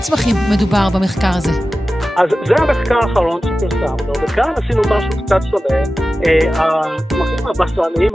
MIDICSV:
0, 0, Header, 1, 7, 480
1, 0, Start_track
1, 0, Tempo, 566038
1, 268, Time_signature, 4, 2, 24, 8
1, 6864, End_track
2, 0, Start_track
2, 0, Title_t, "Trumpet"
2, 0, Program_c, 0, 56
2, 176, Note_on_c, 0, 65, 76
2, 261, Note_off_c, 0, 65, 0
2, 283, Note_on_c, 0, 67, 109
2, 481, Note_off_c, 0, 67, 0
2, 652, Note_on_c, 0, 64, 89
2, 739, Note_off_c, 0, 64, 0
2, 1001, Note_on_c, 0, 67, 91
2, 1108, Note_off_c, 0, 67, 0
2, 1245, Note_on_c, 0, 70, 89
2, 1350, Note_off_c, 0, 70, 0
2, 1614, Note_on_c, 0, 70, 79
2, 1700, Note_off_c, 0, 70, 0
2, 1722, Note_on_c, 0, 74, 93
2, 1828, Note_off_c, 0, 74, 0
2, 1962, Note_on_c, 0, 72, 78
2, 2068, Note_off_c, 0, 72, 0
2, 2202, Note_on_c, 0, 72, 102
2, 2400, Note_off_c, 0, 72, 0
2, 2573, Note_on_c, 0, 70, 77
2, 2660, Note_off_c, 0, 70, 0
2, 2921, Note_on_c, 0, 69, 85
2, 3028, Note_off_c, 0, 69, 0
2, 3162, Note_on_c, 0, 70, 86
2, 3269, Note_off_c, 0, 70, 0
2, 3535, Note_on_c, 0, 67, 83
2, 3621, Note_off_c, 0, 67, 0
2, 3776, Note_on_c, 0, 65, 80
2, 3861, Note_off_c, 0, 65, 0
2, 4017, Note_on_c, 0, 69, 76
2, 4102, Note_off_c, 0, 69, 0
2, 4122, Note_on_c, 0, 67, 107
2, 4320, Note_off_c, 0, 67, 0
2, 4498, Note_on_c, 0, 64, 77
2, 4582, Note_off_c, 0, 64, 0
2, 4844, Note_on_c, 0, 67, 88
2, 4949, Note_off_c, 0, 67, 0
2, 5082, Note_on_c, 0, 70, 95
2, 5189, Note_off_c, 0, 70, 0
2, 5454, Note_on_c, 0, 70, 80
2, 5540, Note_off_c, 0, 70, 0
2, 5562, Note_on_c, 0, 74, 84
2, 5669, Note_off_c, 0, 74, 0
2, 5801, Note_on_c, 0, 72, 91
2, 5908, Note_off_c, 0, 72, 0
2, 6042, Note_on_c, 0, 72, 116
2, 6240, Note_off_c, 0, 72, 0
2, 6414, Note_on_c, 0, 70, 80
2, 6500, Note_off_c, 0, 70, 0
2, 6760, Note_on_c, 0, 69, 79
2, 6864, Note_off_c, 0, 69, 0
2, 6864, End_track
3, 0, Start_track
3, 0, Title_t, "Synth keys"
3, 0, Program_c, 1, 88
3, 265, Note_on_c, 1, 58, 97
3, 266, Note_on_c, 1, 60, 87
3, 269, Note_on_c, 1, 64, 84
3, 271, Note_on_c, 1, 67, 105
3, 712, Note_off_c, 1, 58, 0
3, 713, Note_off_c, 1, 60, 0
3, 714, Note_off_c, 1, 64, 0
3, 715, Note_off_c, 1, 67, 0
3, 986, Note_on_c, 1, 58, 76
3, 988, Note_on_c, 1, 60, 72
3, 988, Note_on_c, 1, 64, 72
3, 990, Note_on_c, 1, 67, 88
3, 1156, Note_off_c, 1, 58, 0
3, 1157, Note_off_c, 1, 60, 0
3, 1157, Note_off_c, 1, 64, 0
3, 1158, Note_off_c, 1, 67, 0
3, 1224, Note_on_c, 1, 58, 90
3, 1226, Note_on_c, 1, 62, 85
3, 1229, Note_on_c, 1, 65, 85
3, 1231, Note_on_c, 1, 67, 103
3, 1567, Note_off_c, 1, 58, 0
3, 1567, Note_off_c, 1, 62, 0
3, 1569, Note_off_c, 1, 65, 0
3, 1570, Note_off_c, 1, 67, 0
3, 1598, Note_on_c, 1, 58, 78
3, 1599, Note_on_c, 1, 62, 71
3, 1600, Note_on_c, 1, 65, 74
3, 1602, Note_on_c, 1, 67, 90
3, 1752, Note_off_c, 1, 58, 0
3, 1753, Note_off_c, 1, 62, 0
3, 1753, Note_off_c, 1, 65, 0
3, 1755, Note_off_c, 1, 67, 0
3, 1944, Note_on_c, 1, 58, 75
3, 1946, Note_on_c, 1, 62, 69
3, 1948, Note_on_c, 1, 65, 69
3, 1950, Note_on_c, 1, 67, 85
3, 2115, Note_off_c, 1, 58, 0
3, 2116, Note_off_c, 1, 62, 0
3, 2117, Note_off_c, 1, 65, 0
3, 2118, Note_off_c, 1, 67, 0
3, 2184, Note_on_c, 1, 58, 95
3, 2186, Note_on_c, 1, 62, 87
3, 2188, Note_on_c, 1, 65, 91
3, 2190, Note_on_c, 1, 69, 103
3, 2632, Note_off_c, 1, 58, 0
3, 2633, Note_off_c, 1, 62, 0
3, 2633, Note_off_c, 1, 65, 0
3, 2634, Note_off_c, 1, 69, 0
3, 2904, Note_on_c, 1, 58, 81
3, 2906, Note_on_c, 1, 62, 75
3, 2907, Note_on_c, 1, 65, 72
3, 2910, Note_on_c, 1, 69, 89
3, 3075, Note_off_c, 1, 58, 0
3, 3076, Note_off_c, 1, 62, 0
3, 3077, Note_off_c, 1, 65, 0
3, 3078, Note_off_c, 1, 69, 0
3, 3144, Note_on_c, 1, 58, 94
3, 3145, Note_on_c, 1, 62, 86
3, 3147, Note_on_c, 1, 65, 86
3, 3149, Note_on_c, 1, 69, 106
3, 3487, Note_off_c, 1, 58, 0
3, 3487, Note_off_c, 1, 62, 0
3, 3488, Note_off_c, 1, 65, 0
3, 3489, Note_off_c, 1, 69, 0
3, 3515, Note_on_c, 1, 58, 76
3, 3518, Note_on_c, 1, 62, 73
3, 3518, Note_on_c, 1, 65, 70
3, 3521, Note_on_c, 1, 69, 86
3, 3671, Note_off_c, 1, 58, 0
3, 3672, Note_off_c, 1, 62, 0
3, 3672, Note_off_c, 1, 65, 0
3, 3674, Note_off_c, 1, 69, 0
3, 4106, Note_on_c, 1, 58, 98
3, 4106, Note_on_c, 1, 60, 90
3, 4109, Note_on_c, 1, 64, 87
3, 4111, Note_on_c, 1, 67, 102
3, 4552, Note_off_c, 1, 58, 0
3, 4553, Note_off_c, 1, 60, 0
3, 4554, Note_off_c, 1, 64, 0
3, 4555, Note_off_c, 1, 67, 0
3, 4827, Note_on_c, 1, 58, 80
3, 4828, Note_on_c, 1, 60, 72
3, 4830, Note_on_c, 1, 64, 73
3, 4832, Note_on_c, 1, 67, 89
3, 4996, Note_off_c, 1, 58, 0
3, 4997, Note_off_c, 1, 60, 0
3, 4998, Note_off_c, 1, 64, 0
3, 4999, Note_off_c, 1, 67, 0
3, 5065, Note_on_c, 1, 58, 93
3, 5067, Note_on_c, 1, 62, 89
3, 5069, Note_on_c, 1, 65, 86
3, 5071, Note_on_c, 1, 67, 99
3, 5407, Note_off_c, 1, 58, 0
3, 5408, Note_off_c, 1, 62, 0
3, 5409, Note_off_c, 1, 65, 0
3, 5410, Note_off_c, 1, 67, 0
3, 5438, Note_on_c, 1, 58, 77
3, 5439, Note_on_c, 1, 62, 72
3, 5442, Note_on_c, 1, 65, 74
3, 5443, Note_on_c, 1, 67, 92
3, 5592, Note_off_c, 1, 58, 0
3, 5593, Note_off_c, 1, 62, 0
3, 5594, Note_off_c, 1, 65, 0
3, 5595, Note_off_c, 1, 67, 0
3, 6025, Note_on_c, 1, 58, 95
3, 6029, Note_on_c, 1, 62, 88
3, 6029, Note_on_c, 1, 65, 88
3, 6031, Note_on_c, 1, 69, 100
3, 6472, Note_off_c, 1, 58, 0
3, 6474, Note_off_c, 1, 62, 0
3, 6474, Note_off_c, 1, 65, 0
3, 6475, Note_off_c, 1, 69, 0
3, 6748, Note_on_c, 1, 58, 76
3, 6749, Note_on_c, 1, 62, 70
3, 6751, Note_on_c, 1, 65, 73
3, 6752, Note_on_c, 1, 69, 85
3, 6864, Note_off_c, 1, 58, 0
3, 6864, Note_off_c, 1, 62, 0
3, 6864, Note_off_c, 1, 65, 0
3, 6864, Note_off_c, 1, 69, 0
3, 6864, End_track
4, 0, Start_track
4, 0, Title_t, "Sub bass"
4, 0, Program_c, 2, 38
4, 161, Note_on_c, 2, 34, 100
4, 245, Note_off_c, 2, 34, 0
4, 269, Note_on_c, 2, 36, 99
4, 562, Note_off_c, 2, 36, 0
4, 641, Note_on_c, 2, 34, 88
4, 830, Note_off_c, 2, 34, 0
4, 991, Note_on_c, 2, 36, 94
4, 1179, Note_off_c, 2, 36, 0
4, 1230, Note_on_c, 2, 31, 121
4, 1418, Note_off_c, 2, 31, 0
4, 1469, Note_on_c, 2, 34, 94
4, 1762, Note_off_c, 2, 34, 0
4, 2189, Note_on_c, 2, 34, 101
4, 2481, Note_off_c, 2, 34, 0
4, 2561, Note_on_c, 2, 33, 95
4, 2750, Note_off_c, 2, 33, 0
4, 2909, Note_on_c, 2, 34, 96
4, 3388, Note_on_c, 2, 29, 92
4, 3400, Note_off_c, 2, 34, 0
4, 3577, Note_off_c, 2, 29, 0
4, 3869, Note_on_c, 2, 34, 101
4, 4058, Note_off_c, 2, 34, 0
4, 4107, Note_on_c, 2, 36, 106
4, 4401, Note_off_c, 2, 36, 0
4, 4479, Note_on_c, 2, 34, 96
4, 4669, Note_off_c, 2, 34, 0
4, 4830, Note_on_c, 2, 36, 90
4, 5018, Note_off_c, 2, 36, 0
4, 5068, Note_on_c, 2, 31, 101
4, 5257, Note_off_c, 2, 31, 0
4, 5308, Note_on_c, 2, 34, 85
4, 5601, Note_off_c, 2, 34, 0
4, 6028, Note_on_c, 2, 34, 100
4, 6321, Note_off_c, 2, 34, 0
4, 6400, Note_on_c, 2, 33, 100
4, 6589, Note_off_c, 2, 33, 0
4, 6751, Note_on_c, 2, 34, 89
4, 6864, Note_off_c, 2, 34, 0
4, 6864, End_track
5, 0, Start_track
5, 0, Title_t, "Downlifter"
5, 0, Program_c, 3, 103
5, 269, Note_on_c, 3, 60, 87
5, 4109, Note_off_c, 3, 60, 0
5, 6864, End_track
6, 0, Start_track
6, 0, Title_t, "Reverse cymbal"
6, 0, Program_c, 4, 119
6, 0, Note_on_c, 4, 60, 92
6, 268, Note_off_c, 4, 60, 0
6, 6864, End_track
7, 0, Start_track
7, 0, Title_t, "Drums"
7, 30, Note_on_c, 9, 82, 50
7, 114, Note_off_c, 9, 82, 0
7, 155, Note_on_c, 9, 26, 82
7, 160, Note_on_c, 9, 37, 109
7, 162, Note_on_c, 9, 45, 97
7, 162, Note_on_c, 9, 82, 84
7, 240, Note_off_c, 9, 26, 0
7, 245, Note_off_c, 9, 37, 0
7, 247, Note_off_c, 9, 45, 0
7, 247, Note_off_c, 9, 82, 0
7, 264, Note_on_c, 9, 26, 78
7, 269, Note_on_c, 9, 36, 115
7, 269, Note_on_c, 9, 37, 93
7, 269, Note_on_c, 9, 49, 105
7, 269, Note_on_c, 9, 82, 79
7, 349, Note_off_c, 9, 26, 0
7, 354, Note_off_c, 9, 36, 0
7, 354, Note_off_c, 9, 37, 0
7, 354, Note_off_c, 9, 49, 0
7, 354, Note_off_c, 9, 82, 0
7, 400, Note_on_c, 9, 82, 47
7, 484, Note_off_c, 9, 82, 0
7, 501, Note_on_c, 9, 26, 68
7, 507, Note_on_c, 9, 37, 88
7, 509, Note_on_c, 9, 82, 51
7, 586, Note_off_c, 9, 26, 0
7, 591, Note_off_c, 9, 37, 0
7, 594, Note_off_c, 9, 82, 0
7, 637, Note_on_c, 9, 82, 105
7, 638, Note_on_c, 9, 45, 91
7, 722, Note_off_c, 9, 82, 0
7, 723, Note_off_c, 9, 45, 0
7, 752, Note_on_c, 9, 82, 59
7, 837, Note_off_c, 9, 82, 0
7, 885, Note_on_c, 9, 82, 50
7, 970, Note_off_c, 9, 82, 0
7, 989, Note_on_c, 9, 82, 59
7, 991, Note_on_c, 9, 36, 97
7, 1074, Note_off_c, 9, 82, 0
7, 1076, Note_off_c, 9, 36, 0
7, 1121, Note_on_c, 9, 82, 102
7, 1206, Note_off_c, 9, 82, 0
7, 1224, Note_on_c, 9, 26, 80
7, 1225, Note_on_c, 9, 82, 71
7, 1230, Note_on_c, 9, 36, 94
7, 1230, Note_on_c, 9, 37, 95
7, 1309, Note_off_c, 9, 26, 0
7, 1310, Note_off_c, 9, 82, 0
7, 1314, Note_off_c, 9, 37, 0
7, 1315, Note_off_c, 9, 36, 0
7, 1361, Note_on_c, 9, 82, 54
7, 1446, Note_off_c, 9, 82, 0
7, 1462, Note_on_c, 9, 26, 85
7, 1467, Note_on_c, 9, 37, 101
7, 1467, Note_on_c, 9, 82, 46
7, 1469, Note_on_c, 9, 36, 92
7, 1547, Note_off_c, 9, 26, 0
7, 1552, Note_off_c, 9, 37, 0
7, 1552, Note_off_c, 9, 82, 0
7, 1553, Note_off_c, 9, 36, 0
7, 1596, Note_on_c, 9, 26, 79
7, 1599, Note_on_c, 9, 82, 99
7, 1601, Note_on_c, 9, 37, 98
7, 1681, Note_off_c, 9, 26, 0
7, 1684, Note_off_c, 9, 82, 0
7, 1686, Note_off_c, 9, 37, 0
7, 1708, Note_on_c, 9, 39, 93
7, 1708, Note_on_c, 9, 82, 76
7, 1792, Note_off_c, 9, 39, 0
7, 1792, Note_off_c, 9, 82, 0
7, 1841, Note_on_c, 9, 82, 57
7, 1926, Note_off_c, 9, 82, 0
7, 1951, Note_on_c, 9, 82, 49
7, 2036, Note_off_c, 9, 82, 0
7, 2082, Note_on_c, 9, 45, 99
7, 2083, Note_on_c, 9, 82, 82
7, 2167, Note_off_c, 9, 45, 0
7, 2168, Note_off_c, 9, 82, 0
7, 2183, Note_on_c, 9, 26, 73
7, 2188, Note_on_c, 9, 36, 120
7, 2188, Note_on_c, 9, 37, 92
7, 2189, Note_on_c, 9, 82, 81
7, 2268, Note_off_c, 9, 26, 0
7, 2273, Note_off_c, 9, 36, 0
7, 2273, Note_off_c, 9, 37, 0
7, 2273, Note_off_c, 9, 82, 0
7, 2319, Note_on_c, 9, 82, 48
7, 2404, Note_off_c, 9, 82, 0
7, 2421, Note_on_c, 9, 26, 73
7, 2426, Note_on_c, 9, 37, 88
7, 2429, Note_on_c, 9, 82, 55
7, 2506, Note_off_c, 9, 26, 0
7, 2511, Note_off_c, 9, 37, 0
7, 2514, Note_off_c, 9, 82, 0
7, 2556, Note_on_c, 9, 82, 102
7, 2558, Note_on_c, 9, 45, 93
7, 2641, Note_off_c, 9, 82, 0
7, 2643, Note_off_c, 9, 45, 0
7, 2673, Note_on_c, 9, 82, 60
7, 2757, Note_off_c, 9, 82, 0
7, 2805, Note_on_c, 9, 82, 48
7, 2889, Note_off_c, 9, 82, 0
7, 2908, Note_on_c, 9, 82, 59
7, 2910, Note_on_c, 9, 36, 104
7, 2993, Note_off_c, 9, 82, 0
7, 2995, Note_off_c, 9, 36, 0
7, 3043, Note_on_c, 9, 82, 101
7, 3128, Note_off_c, 9, 82, 0
7, 3145, Note_on_c, 9, 26, 77
7, 3146, Note_on_c, 9, 82, 68
7, 3149, Note_on_c, 9, 36, 95
7, 3150, Note_on_c, 9, 37, 98
7, 3230, Note_off_c, 9, 26, 0
7, 3230, Note_off_c, 9, 82, 0
7, 3234, Note_off_c, 9, 36, 0
7, 3235, Note_off_c, 9, 37, 0
7, 3281, Note_on_c, 9, 82, 55
7, 3366, Note_off_c, 9, 82, 0
7, 3382, Note_on_c, 9, 26, 81
7, 3387, Note_on_c, 9, 37, 103
7, 3387, Note_on_c, 9, 82, 46
7, 3467, Note_off_c, 9, 26, 0
7, 3472, Note_off_c, 9, 37, 0
7, 3472, Note_off_c, 9, 82, 0
7, 3516, Note_on_c, 9, 26, 78
7, 3520, Note_on_c, 9, 82, 96
7, 3521, Note_on_c, 9, 37, 99
7, 3601, Note_off_c, 9, 26, 0
7, 3605, Note_off_c, 9, 82, 0
7, 3606, Note_off_c, 9, 37, 0
7, 3627, Note_on_c, 9, 36, 93
7, 3628, Note_on_c, 9, 39, 94
7, 3628, Note_on_c, 9, 82, 79
7, 3712, Note_off_c, 9, 36, 0
7, 3713, Note_off_c, 9, 39, 0
7, 3713, Note_off_c, 9, 82, 0
7, 3759, Note_on_c, 9, 82, 55
7, 3844, Note_off_c, 9, 82, 0
7, 3868, Note_on_c, 9, 82, 53
7, 3953, Note_off_c, 9, 82, 0
7, 3999, Note_on_c, 9, 45, 96
7, 4000, Note_on_c, 9, 82, 83
7, 4084, Note_off_c, 9, 45, 0
7, 4085, Note_off_c, 9, 82, 0
7, 4101, Note_on_c, 9, 26, 75
7, 4106, Note_on_c, 9, 37, 98
7, 4107, Note_on_c, 9, 36, 115
7, 4107, Note_on_c, 9, 82, 80
7, 4186, Note_off_c, 9, 26, 0
7, 4191, Note_off_c, 9, 37, 0
7, 4192, Note_off_c, 9, 36, 0
7, 4192, Note_off_c, 9, 82, 0
7, 4237, Note_on_c, 9, 82, 49
7, 4322, Note_off_c, 9, 82, 0
7, 4338, Note_on_c, 9, 26, 73
7, 4343, Note_on_c, 9, 37, 88
7, 4346, Note_on_c, 9, 82, 53
7, 4423, Note_off_c, 9, 26, 0
7, 4428, Note_off_c, 9, 37, 0
7, 4430, Note_off_c, 9, 82, 0
7, 4474, Note_on_c, 9, 82, 108
7, 4475, Note_on_c, 9, 45, 93
7, 4559, Note_off_c, 9, 82, 0
7, 4560, Note_off_c, 9, 45, 0
7, 4590, Note_on_c, 9, 82, 57
7, 4675, Note_off_c, 9, 82, 0
7, 4722, Note_on_c, 9, 82, 51
7, 4807, Note_off_c, 9, 82, 0
7, 4825, Note_on_c, 9, 82, 60
7, 4829, Note_on_c, 9, 36, 98
7, 4910, Note_off_c, 9, 82, 0
7, 4914, Note_off_c, 9, 36, 0
7, 4959, Note_on_c, 9, 82, 104
7, 5044, Note_off_c, 9, 82, 0
7, 5061, Note_on_c, 9, 26, 79
7, 5062, Note_on_c, 9, 82, 70
7, 5066, Note_on_c, 9, 37, 92
7, 5068, Note_on_c, 9, 36, 101
7, 5146, Note_off_c, 9, 26, 0
7, 5146, Note_off_c, 9, 82, 0
7, 5151, Note_off_c, 9, 37, 0
7, 5153, Note_off_c, 9, 36, 0
7, 5199, Note_on_c, 9, 82, 52
7, 5284, Note_off_c, 9, 82, 0
7, 5299, Note_on_c, 9, 26, 78
7, 5304, Note_on_c, 9, 37, 103
7, 5304, Note_on_c, 9, 82, 47
7, 5307, Note_on_c, 9, 36, 93
7, 5384, Note_off_c, 9, 26, 0
7, 5389, Note_off_c, 9, 37, 0
7, 5389, Note_off_c, 9, 82, 0
7, 5392, Note_off_c, 9, 36, 0
7, 5433, Note_on_c, 9, 26, 80
7, 5436, Note_on_c, 9, 82, 94
7, 5438, Note_on_c, 9, 37, 97
7, 5517, Note_off_c, 9, 26, 0
7, 5521, Note_off_c, 9, 82, 0
7, 5523, Note_off_c, 9, 37, 0
7, 5547, Note_on_c, 9, 39, 94
7, 5547, Note_on_c, 9, 82, 80
7, 5631, Note_off_c, 9, 39, 0
7, 5631, Note_off_c, 9, 82, 0
7, 5679, Note_on_c, 9, 82, 55
7, 5764, Note_off_c, 9, 82, 0
7, 5790, Note_on_c, 9, 82, 52
7, 5874, Note_off_c, 9, 82, 0
7, 5920, Note_on_c, 9, 45, 97
7, 5920, Note_on_c, 9, 82, 80
7, 6005, Note_off_c, 9, 45, 0
7, 6005, Note_off_c, 9, 82, 0
7, 6023, Note_on_c, 9, 26, 73
7, 6028, Note_on_c, 9, 36, 112
7, 6028, Note_on_c, 9, 37, 94
7, 6029, Note_on_c, 9, 82, 77
7, 6108, Note_off_c, 9, 26, 0
7, 6113, Note_off_c, 9, 36, 0
7, 6113, Note_off_c, 9, 37, 0
7, 6113, Note_off_c, 9, 82, 0
7, 6159, Note_on_c, 9, 82, 50
7, 6244, Note_off_c, 9, 82, 0
7, 6260, Note_on_c, 9, 26, 73
7, 6265, Note_on_c, 9, 37, 87
7, 6268, Note_on_c, 9, 82, 52
7, 6345, Note_off_c, 9, 26, 0
7, 6350, Note_off_c, 9, 37, 0
7, 6353, Note_off_c, 9, 82, 0
7, 6397, Note_on_c, 9, 82, 107
7, 6482, Note_off_c, 9, 82, 0
7, 6512, Note_on_c, 9, 82, 57
7, 6596, Note_off_c, 9, 82, 0
7, 6644, Note_on_c, 9, 82, 50
7, 6729, Note_off_c, 9, 82, 0
7, 6748, Note_on_c, 9, 82, 61
7, 6750, Note_on_c, 9, 36, 101
7, 6833, Note_off_c, 9, 82, 0
7, 6835, Note_off_c, 9, 36, 0
7, 6864, End_track
0, 0, End_of_file